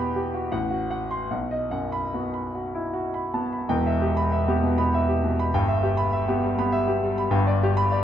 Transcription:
Already playing: E2 B2 B3 G4 E5 G5
0.00 B5
0.16 G4
0.34 F#4
0.52 A1 F#5
0.71 F#4
0.90 F#5
1.11 C6
1.31 B1 F#5
1.51 D#5
1.71 F#2 F#5
1.92 B5
2.14 B3 F#4
2.34 B5
2.55 F#4
2.74 E4
2.94 F#4
3.14 B5
3.34 B3 A5
3.52 B5
3.68 E1 E2 G5
3.86 E5
4.02 G4
4.17 B5
4.32 E5
4.48 B3 G4
4.63 B2
4.78 B3 B5
4.94 E5
5.09 G4
5.24 B2
5.39 B5
5.54 G1 G2 G5
5.68 E5
5.83 G4
5.97 B5
6.13 E5
6.28 B3 G4
6.43 G3
6.58 B3 B5
6.72 E5
6.88 G4
7.03 G3
7.18 B5
7.30 G1 G2 G5
7.47 D5
7.63 G4
7.77 B5
7.92 D5

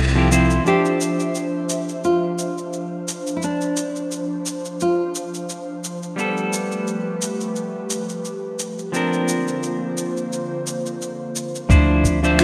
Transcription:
Already playing: C2 F3 C4 E4 A4
0.15 F3 C4 E4 G4
0.31 F3 C4 E4 C5, shaker
0.50 shaker
0.65 F3 D4 G4 C5 E5, shaker
0.69 C5
0.85 shaker
1.00 shaker
1.19 shaker
1.35 shaker
1.69 shaker
1.89 shaker
2.04 F4, shaker
2.38 shaker
2.58 shaker
2.73 shaker
3.08 shaker
3.27 shaker
3.37 E4
3.42 D4, shaker
3.61 shaker
3.76 shaker
3.96 shaker
4.11 shaker
4.46 shaker
4.65 shaker
4.80 F4, shaker
5.15 shaker
5.34 shaker
5.49 shaker
5.84 shaker
6.03 shaker
6.16 G3 A3 B3 G4 B4, shaker
6.20 A4
6.37 shaker
6.53 shaker
6.72 shaker
6.87 shaker
7.22 shaker
7.40 shaker
7.56 shaker
7.90 shaker
8.09 shaker
8.25 shaker
8.59 shaker
8.79 shaker
8.92 D3 F3 A#3 C4 D4 F4 C5, shaker
8.96 A#4
9.13 shaker
9.28 shaker
9.48 shaker
9.63 shaker
9.97 shaker
10.17 shaker
10.33 shaker
10.67 shaker
10.86 shaker
11.01 shaker
11.36 shaker
11.55 shaker
11.69 D2 D3 F3 C4 D4 E4 C5 E5, kick, shaker
12.04 kick, shaker
12.23 F3 D4 C5 E5, shaker
12.39 F4, finger snap, shaker

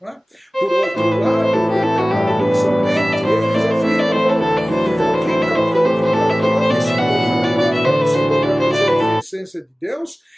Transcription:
0.54 C5
0.67 C5
0.83 E5
0.95 A2 E3 C5
1.11 B4
1.24 A3 C4 E4 C5
1.41 C5
1.53 A3 C4 E4 A4
1.70 G4
1.82 A3 C4 E4 A4
1.98 F#4
2.11 G2 G4
2.27 A4
2.39 G3 B3 D4 B4
2.68 G3 B3 D4
2.85 D5
2.96 G3 B3 D4 E5
3.12 D5
3.25 A2 C5
3.42 C5
3.54 A3 C4 E4 D5
3.71 C5
3.83 A3 C4 E4 E5
3.99 D5
4.12 A3 C4 E4 C5
4.29 A4
4.40 D2 A4
4.57 D5
4.69 F#3 D4 E4 C5
4.86 B4
4.98 F#3 D4 E4 A4
5.14 C5
5.26 F#3 D4 E4 C5
5.42 E5
5.55 A2 E3 C5
5.72 B4
5.84 A3 C4 G4 C5
6.00 C5
6.13 A3 C4 G4 A4
6.30 E5
6.41 A3 C4 G4 C5
6.58 C5
6.70 B2 D5
6.86 E5
6.98 B3 D4 F#4 F#5
7.28 B3 D4 F#4
7.43 D5
7.56 B3 D4 F#4 D5
7.73 E5
7.85 D3 C5
8.01 B4
8.14 D4 E4 F#4 C5
8.30 C5
8.42 D4 E4 F#4 D5
8.59 C5
8.72 D4 E4 F#4 D5
8.88 B4
9.00 A2 A4

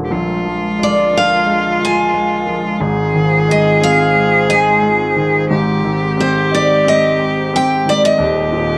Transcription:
Already playing: A#2 D3 G3 A#3
0.04 G4
0.11 A#1 A#2 G#3 F4 A#4
0.45 F3
0.79 G#3 D5
1.13 D4
1.17 F5
1.46 G#3
1.80 F4
1.84 G#5
2.14 G#3
2.47 F3
2.80 G#1 G#2 G#4
2.84 C4 C5
3.15 D#3
3.49 G#3 D#5
3.81 C4 F5
4.15 G#3
4.49 D#4 G#5
4.82 G#3
5.16 D#3
5.49 G#1 G#2 G4
5.84 D#3
6.17 C4 C5
6.52 D#4 D5
6.85 C4 D#5
7.19 G4
7.53 C4 G5
7.86 D#3 D5
8.05 D#5
8.18 D#1 D#2 A#3 G4 D#5
8.53 A#2

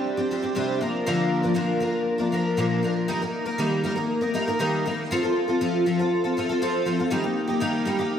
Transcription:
Already playing: G3 C4 D4 G4
0.17 C4 D4 G4
0.31 G3 C4 D4 G4
0.42 C4 D4 G4
0.55 C3 G3 C4 D4 G4
0.81 F3 A#3 D4 A#4
1.06 A#2 D3 F3 A#3 D4 A#4
1.43 F3 A#3 D4 A#4
1.54 A#2 D3 F3 A#3 D4 A#4
1.80 F3 A#3 D4 A#4
2.18 F3 A#3 D4 A#4
2.32 F3 A#3 D4 A#4
2.57 A#2 D3 F3 A#3 D4 A#4
2.83 F3 A#3 D4 A#4
3.08 D#3 G3 A#3 D#4 A#4
3.22 A#3 D#4 A#4
3.46 A#3 D#4 A#4
3.58 D#3 G3 A#3 D#4 A#4
3.84 G3 A#3 D#4 A#4
3.96 A#3 D#4 A#4
4.21 A#3 D#4 A#4
4.34 G3 A#3 D#4 A#4
4.47 A#3 D#4 A#4
4.59 D#3 G3 A#3 D#4 A#4
4.86 G3 A#3 D#4 A#4
5.11 F3 C4 F4 A4
5.23 C4 F4 A4
5.48 C4 F4 A4
5.61 F3 C4 F4 A4
5.86 F3 C4 F4 A4
5.99 C4 F4 A4
6.24 C4 F4 A4
6.37 F3 C4 F4 A4
6.49 C4 F4 A4
6.62 F3 C4 F4 A4
6.85 F3 C4 F4 A4
6.99 C4 F4 A4
7.10 D#3 G3 A#3 D#4 G4
7.23 A#3 D#4 G4
7.48 A#3 D#4 G4
7.60 D#3 G3 A#3 D#4 G4
7.85 G3 A#3 D#4 G4
7.99 A#3 D#4 G4

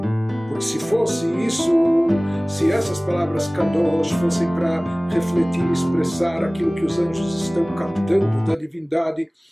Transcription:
0.03 A2
0.29 B3
0.55 G4
0.82 E3
1.09 B3
1.33 C4
1.58 E2 E4
1.85 C4
2.08 G2 D3 B3 D4 G4
2.34 B3
2.60 G4
2.85 D3
3.10 B3
3.37 D4
3.60 G2 E4
3.85 D4
4.10 F2 F3 A3 C4 F4
4.35 A3
4.61 F4
4.86 F3
5.12 A3
5.36 C4
5.59 C3 F4
5.86 C4
6.12 E2
6.37 G3
6.63 G4
6.89 E3
7.16 G3
7.41 B3
7.67 F2
7.95 G2
8.21 A2 A4
8.47 A3 E4

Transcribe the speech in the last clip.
Porque se fosse isso, se essas palavras kadosh fossem para refletir expressar aquilo que os anjos estão captando da divindade,